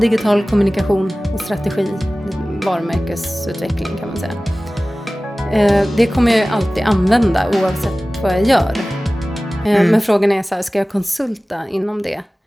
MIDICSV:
0, 0, Header, 1, 5, 480
1, 0, Start_track
1, 0, Tempo, 612245
1, 620, Time_signature, 4, 2, 24, 8
1, 7570, End_track
2, 0, Start_track
2, 0, Title_t, "FM electric piano"
2, 0, Program_c, 0, 5
2, 0, Control_c, 0, 64, 127
2, 0, Note_on_c, 0, 47, 66
2, 0, Note_on_c, 0, 59, 65
2, 0, Note_on_c, 0, 66, 61
2, 0, Note_on_c, 0, 69, 63
2, 0, Note_on_c, 0, 74, 73
2, 582, Note_off_c, 0, 59, 0
2, 585, Note_off_c, 0, 66, 0
2, 589, Note_off_c, 0, 69, 0
2, 592, Note_off_c, 0, 74, 0
2, 612, Note_on_c, 0, 57, 71
2, 617, Note_on_c, 0, 62, 60
2, 621, Note_on_c, 0, 50, 66
2, 623, Note_on_c, 0, 66, 63
2, 628, Control_c, 0, 64, 0
2, 631, Note_on_c, 0, 74, 78
2, 634, Note_off_c, 0, 47, 0
2, 776, Control_c, 0, 64, 127
2, 1309, Note_off_c, 0, 50, 0
2, 2264, Note_off_c, 0, 57, 0
2, 2267, Note_off_c, 0, 62, 0
2, 2270, Note_off_c, 0, 66, 0
2, 2274, Note_off_c, 0, 74, 0
2, 2290, Note_on_c, 0, 59, 65
2, 2296, Note_on_c, 0, 64, 60
2, 2300, Note_on_c, 0, 52, 66
2, 2302, Note_on_c, 0, 68, 64
2, 2309, Control_c, 0, 64, 0
2, 2311, Note_on_c, 0, 73, 74
2, 2428, Control_c, 0, 64, 127
2, 2989, Note_off_c, 0, 52, 0
2, 3954, Note_off_c, 0, 73, 0
2, 3983, Note_on_c, 0, 76, 61
2, 3989, Note_on_c, 0, 71, 50
2, 4096, Note_off_c, 0, 76, 0
2, 4098, Note_off_c, 0, 71, 0
2, 4105, Note_on_c, 0, 80, 63
2, 4109, Note_on_c, 0, 73, 55
2, 4184, Note_off_c, 0, 59, 0
2, 4187, Note_off_c, 0, 64, 0
2, 4189, Note_off_c, 0, 68, 0
2, 4217, Note_off_c, 0, 80, 0
2, 4219, Note_off_c, 0, 73, 0
2, 4223, Note_on_c, 0, 83, 65
2, 4226, Note_on_c, 0, 78, 54
2, 4336, Note_off_c, 0, 83, 0
2, 4337, Note_off_c, 0, 78, 0
2, 4344, Note_on_c, 0, 80, 62
2, 4349, Note_on_c, 0, 73, 53
2, 4458, Note_on_c, 0, 57, 70
2, 4464, Note_on_c, 0, 62, 68
2, 4467, Note_off_c, 0, 73, 0
2, 4467, Note_on_c, 0, 50, 73
2, 4471, Control_c, 0, 64, 0
2, 4471, Note_on_c, 0, 64, 55
2, 4476, Note_on_c, 0, 73, 83
2, 4516, Note_off_c, 0, 64, 0
2, 4521, Note_on_c, 0, 66, 69
2, 4570, Note_off_c, 0, 80, 0
2, 4618, Control_c, 0, 64, 127
2, 5152, Note_off_c, 0, 50, 0
2, 6108, Note_off_c, 0, 57, 0
2, 6110, Note_off_c, 0, 62, 0
2, 6117, Note_off_c, 0, 73, 0
2, 6136, Note_on_c, 0, 59, 68
2, 6139, Note_off_c, 0, 66, 0
2, 6142, Note_on_c, 0, 64, 62
2, 6144, Note_on_c, 0, 49, 68
2, 6147, Note_on_c, 0, 69, 64
2, 6149, Control_c, 0, 64, 0
2, 6155, Note_on_c, 0, 73, 78
2, 6307, Control_c, 0, 64, 127
2, 6831, Note_off_c, 0, 49, 0
2, 7570, Note_off_c, 0, 59, 0
2, 7570, Note_off_c, 0, 64, 0
2, 7570, Note_off_c, 0, 69, 0
2, 7570, Note_off_c, 0, 73, 0
2, 7570, End_track
3, 0, Start_track
3, 0, Title_t, "Analog synth pad"
3, 0, Program_c, 1, 89
3, 0, Note_on_c, 1, 54, 68
3, 0, Note_on_c, 1, 57, 67
3, 0, Note_on_c, 1, 59, 70
3, 0, Note_on_c, 1, 62, 75
3, 0, Note_on_c, 1, 66, 85
3, 589, Note_off_c, 1, 57, 0
3, 601, Note_off_c, 1, 62, 0
3, 603, Note_off_c, 1, 59, 0
3, 621, Note_on_c, 1, 45, 73
3, 621, Note_on_c, 1, 50, 69
3, 623, Note_on_c, 1, 62, 70
3, 2271, Note_off_c, 1, 54, 0
3, 2271, Note_off_c, 1, 66, 0
3, 2284, Note_off_c, 1, 45, 0
3, 2284, Note_off_c, 1, 50, 0
3, 2284, Note_off_c, 1, 62, 0
3, 2299, Note_on_c, 1, 64, 79
3, 2301, Note_on_c, 1, 59, 67
3, 2302, Note_on_c, 1, 52, 70
3, 2303, Note_on_c, 1, 49, 71
3, 2304, Note_on_c, 1, 56, 69
3, 4438, Note_off_c, 1, 64, 0
3, 4439, Note_off_c, 1, 52, 0
3, 4439, Note_off_c, 1, 59, 0
3, 4440, Note_off_c, 1, 49, 0
3, 4440, Note_off_c, 1, 56, 0
3, 4461, Note_on_c, 1, 66, 88
3, 4462, Note_on_c, 1, 54, 74
3, 4463, Note_on_c, 1, 57, 68
3, 4463, Note_on_c, 1, 62, 74
3, 4463, Note_on_c, 1, 73, 74
3, 6124, Note_off_c, 1, 54, 0
3, 6124, Note_off_c, 1, 57, 0
3, 6124, Note_off_c, 1, 62, 0
3, 6124, Note_off_c, 1, 66, 0
3, 6124, Note_off_c, 1, 73, 0
3, 6137, Note_on_c, 1, 52, 70
3, 6139, Note_on_c, 1, 59, 71
3, 6140, Note_on_c, 1, 64, 89
3, 6141, Note_on_c, 1, 49, 80
3, 6141, Note_on_c, 1, 57, 69
3, 7570, Note_off_c, 1, 49, 0
3, 7570, Note_off_c, 1, 52, 0
3, 7570, Note_off_c, 1, 57, 0
3, 7570, Note_off_c, 1, 59, 0
3, 7570, Note_off_c, 1, 64, 0
3, 7570, End_track
4, 0, Start_track
4, 0, Title_t, "Fingered electric bass"
4, 0, Program_c, 2, 33
4, 378, Note_on_c, 2, 37, 82
4, 559, Note_off_c, 2, 37, 0
4, 620, Note_on_c, 2, 38, 89
4, 710, Note_off_c, 2, 38, 0
4, 977, Note_on_c, 2, 42, 81
4, 1068, Note_off_c, 2, 42, 0
4, 1219, Note_on_c, 2, 38, 79
4, 1309, Note_off_c, 2, 38, 0
4, 1338, Note_on_c, 2, 50, 89
4, 1519, Note_off_c, 2, 50, 0
4, 1578, Note_on_c, 2, 38, 83
4, 1759, Note_off_c, 2, 38, 0
4, 1821, Note_on_c, 2, 38, 88
4, 2000, Note_off_c, 2, 38, 0
4, 2299, Note_on_c, 2, 40, 93
4, 2480, Note_off_c, 2, 40, 0
4, 2540, Note_on_c, 2, 40, 93
4, 2720, Note_off_c, 2, 40, 0
4, 2898, Note_on_c, 2, 40, 90
4, 3079, Note_off_c, 2, 40, 0
4, 3262, Note_on_c, 2, 42, 79
4, 3441, Note_off_c, 2, 42, 0
4, 3500, Note_on_c, 2, 40, 85
4, 3680, Note_off_c, 2, 40, 0
4, 4222, Note_on_c, 2, 37, 86
4, 4401, Note_off_c, 2, 37, 0
4, 4461, Note_on_c, 2, 38, 98
4, 4731, Note_off_c, 2, 38, 0
4, 4821, Note_on_c, 2, 38, 88
4, 4910, Note_off_c, 2, 38, 0
4, 5060, Note_on_c, 2, 50, 86
4, 5150, Note_off_c, 2, 50, 0
4, 5301, Note_on_c, 2, 38, 84
4, 5390, Note_off_c, 2, 38, 0
4, 5423, Note_on_c, 2, 38, 89
4, 5602, Note_off_c, 2, 38, 0
4, 5662, Note_on_c, 2, 37, 76
4, 5841, Note_off_c, 2, 37, 0
4, 6022, Note_on_c, 2, 38, 91
4, 6111, Note_off_c, 2, 38, 0
4, 6261, Note_on_c, 2, 35, 85
4, 6351, Note_off_c, 2, 35, 0
4, 6381, Note_on_c, 2, 37, 105
4, 6651, Note_off_c, 2, 37, 0
4, 6740, Note_on_c, 2, 37, 87
4, 6830, Note_off_c, 2, 37, 0
4, 6980, Note_on_c, 2, 49, 92
4, 7070, Note_off_c, 2, 49, 0
4, 7217, Note_on_c, 2, 37, 84
4, 7308, Note_off_c, 2, 37, 0
4, 7459, Note_on_c, 2, 37, 80
4, 7550, Note_off_c, 2, 37, 0
4, 7570, End_track
5, 0, Start_track
5, 0, Title_t, "Drums"
5, 141, Note_on_c, 9, 37, 92
5, 143, Note_on_c, 9, 42, 70
5, 219, Note_off_c, 9, 37, 0
5, 222, Note_off_c, 9, 42, 0
5, 380, Note_on_c, 9, 42, 66
5, 459, Note_off_c, 9, 42, 0
5, 618, Note_on_c, 9, 42, 83
5, 620, Note_on_c, 9, 36, 105
5, 697, Note_off_c, 9, 42, 0
5, 698, Note_off_c, 9, 36, 0
5, 860, Note_on_c, 9, 42, 66
5, 938, Note_off_c, 9, 42, 0
5, 977, Note_on_c, 9, 36, 87
5, 980, Note_on_c, 9, 42, 47
5, 1056, Note_off_c, 9, 36, 0
5, 1058, Note_off_c, 9, 42, 0
5, 1096, Note_on_c, 9, 42, 75
5, 1098, Note_on_c, 9, 37, 97
5, 1175, Note_off_c, 9, 42, 0
5, 1176, Note_off_c, 9, 37, 0
5, 1337, Note_on_c, 9, 42, 62
5, 1415, Note_off_c, 9, 42, 0
5, 1457, Note_on_c, 9, 42, 43
5, 1536, Note_off_c, 9, 42, 0
5, 1573, Note_on_c, 9, 42, 77
5, 1578, Note_on_c, 9, 36, 73
5, 1651, Note_off_c, 9, 42, 0
5, 1657, Note_off_c, 9, 36, 0
5, 1816, Note_on_c, 9, 42, 52
5, 1894, Note_off_c, 9, 42, 0
5, 2055, Note_on_c, 9, 37, 89
5, 2057, Note_on_c, 9, 42, 70
5, 2133, Note_off_c, 9, 37, 0
5, 2136, Note_off_c, 9, 42, 0
5, 2297, Note_on_c, 9, 42, 67
5, 2298, Note_on_c, 9, 36, 97
5, 2375, Note_off_c, 9, 42, 0
5, 2376, Note_off_c, 9, 36, 0
5, 2538, Note_on_c, 9, 42, 86
5, 2617, Note_off_c, 9, 42, 0
5, 2779, Note_on_c, 9, 42, 67
5, 2857, Note_off_c, 9, 42, 0
5, 2898, Note_on_c, 9, 36, 87
5, 2901, Note_on_c, 9, 42, 47
5, 2977, Note_off_c, 9, 36, 0
5, 2979, Note_off_c, 9, 42, 0
5, 3019, Note_on_c, 9, 42, 76
5, 3020, Note_on_c, 9, 37, 98
5, 3097, Note_off_c, 9, 42, 0
5, 3099, Note_off_c, 9, 37, 0
5, 3261, Note_on_c, 9, 42, 67
5, 3340, Note_off_c, 9, 42, 0
5, 3382, Note_on_c, 9, 42, 43
5, 3460, Note_off_c, 9, 42, 0
5, 3498, Note_on_c, 9, 42, 82
5, 3501, Note_on_c, 9, 36, 73
5, 3576, Note_off_c, 9, 42, 0
5, 3579, Note_off_c, 9, 36, 0
5, 3739, Note_on_c, 9, 36, 72
5, 3739, Note_on_c, 9, 42, 53
5, 3818, Note_off_c, 9, 36, 0
5, 3818, Note_off_c, 9, 42, 0
5, 3976, Note_on_c, 9, 37, 90
5, 3979, Note_on_c, 9, 42, 69
5, 4054, Note_off_c, 9, 37, 0
5, 4057, Note_off_c, 9, 42, 0
5, 4218, Note_on_c, 9, 42, 69
5, 4297, Note_off_c, 9, 42, 0
5, 4458, Note_on_c, 9, 42, 92
5, 4458, Note_on_c, 9, 49, 93
5, 4461, Note_on_c, 9, 36, 106
5, 4536, Note_off_c, 9, 42, 0
5, 4536, Note_off_c, 9, 49, 0
5, 4539, Note_off_c, 9, 36, 0
5, 4583, Note_on_c, 9, 42, 50
5, 4661, Note_off_c, 9, 42, 0
5, 4701, Note_on_c, 9, 42, 74
5, 4779, Note_off_c, 9, 42, 0
5, 4819, Note_on_c, 9, 36, 92
5, 4820, Note_on_c, 9, 42, 47
5, 4898, Note_off_c, 9, 36, 0
5, 4899, Note_off_c, 9, 42, 0
5, 4939, Note_on_c, 9, 42, 76
5, 4941, Note_on_c, 9, 38, 111
5, 5018, Note_off_c, 9, 42, 0
5, 5019, Note_off_c, 9, 38, 0
5, 5063, Note_on_c, 9, 42, 52
5, 5141, Note_off_c, 9, 42, 0
5, 5180, Note_on_c, 9, 36, 89
5, 5182, Note_on_c, 9, 42, 69
5, 5259, Note_off_c, 9, 36, 0
5, 5261, Note_off_c, 9, 42, 0
5, 5302, Note_on_c, 9, 42, 45
5, 5380, Note_off_c, 9, 42, 0
5, 5420, Note_on_c, 9, 42, 88
5, 5423, Note_on_c, 9, 36, 76
5, 5498, Note_off_c, 9, 42, 0
5, 5501, Note_off_c, 9, 36, 0
5, 5542, Note_on_c, 9, 42, 53
5, 5621, Note_off_c, 9, 42, 0
5, 5662, Note_on_c, 9, 36, 81
5, 5665, Note_on_c, 9, 42, 58
5, 5740, Note_off_c, 9, 36, 0
5, 5743, Note_off_c, 9, 42, 0
5, 5781, Note_on_c, 9, 42, 56
5, 5859, Note_off_c, 9, 42, 0
5, 5902, Note_on_c, 9, 38, 103
5, 5904, Note_on_c, 9, 42, 70
5, 5980, Note_off_c, 9, 38, 0
5, 5983, Note_off_c, 9, 42, 0
5, 6024, Note_on_c, 9, 42, 55
5, 6103, Note_off_c, 9, 42, 0
5, 6142, Note_on_c, 9, 36, 110
5, 6142, Note_on_c, 9, 46, 72
5, 6220, Note_off_c, 9, 36, 0
5, 6220, Note_off_c, 9, 46, 0
5, 6261, Note_on_c, 9, 42, 49
5, 6339, Note_off_c, 9, 42, 0
5, 6384, Note_on_c, 9, 42, 98
5, 6462, Note_off_c, 9, 42, 0
5, 6506, Note_on_c, 9, 42, 49
5, 6584, Note_off_c, 9, 42, 0
5, 6624, Note_on_c, 9, 42, 69
5, 6702, Note_off_c, 9, 42, 0
5, 6740, Note_on_c, 9, 36, 98
5, 6743, Note_on_c, 9, 42, 52
5, 6818, Note_off_c, 9, 36, 0
5, 6821, Note_off_c, 9, 42, 0
5, 6860, Note_on_c, 9, 42, 78
5, 6862, Note_on_c, 9, 38, 112
5, 6939, Note_off_c, 9, 42, 0
5, 6940, Note_off_c, 9, 38, 0
5, 6983, Note_on_c, 9, 42, 53
5, 7061, Note_off_c, 9, 42, 0
5, 7101, Note_on_c, 9, 36, 92
5, 7104, Note_on_c, 9, 42, 70
5, 7179, Note_off_c, 9, 36, 0
5, 7183, Note_off_c, 9, 42, 0
5, 7225, Note_on_c, 9, 42, 48
5, 7303, Note_off_c, 9, 42, 0
5, 7341, Note_on_c, 9, 42, 87
5, 7420, Note_off_c, 9, 42, 0
5, 7459, Note_on_c, 9, 42, 55
5, 7537, Note_off_c, 9, 42, 0
5, 7570, End_track
0, 0, End_of_file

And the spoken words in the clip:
Digital kommunikation och strategi, varumärkesutveckling kan man säga. Eh, det kommer jag alltid använda oavsett vad jag gör. Eh, Men frågan är så här, ska jag konsulta inom det?